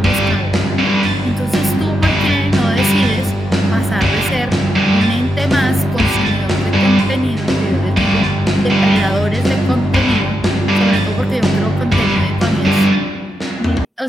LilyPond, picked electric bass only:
\new Staff \with { instrumentName = "Picked electric bass" } { \clef bass \time 4/4 \key c \mixolydian \tempo 4 = 121 g,,8 g,,8 g,,8 g,8 g,,8 g,,8 g,,8 g,,8 | g,,8 g,,8 g,,8 g,8 g,,8 g,,8 g,,8 g,,8 | g,,8 g,,8 g,,8 g,8 g,,8 g,,8 g,,8 g,,8 | g,,8 g,,8 g,,8 g,8 g,,8 g,,8 g,,8 g,,8 |
g,,8 g,,8 g,,8 g,8 g,,8 g,,8 g,,8 g,,8 | g,,8 g,,8 g,,8 g,8 g,,8 g,,8 g,,8 g,,8 | g,,8 g,,8 g,,8 g,8 r2 | }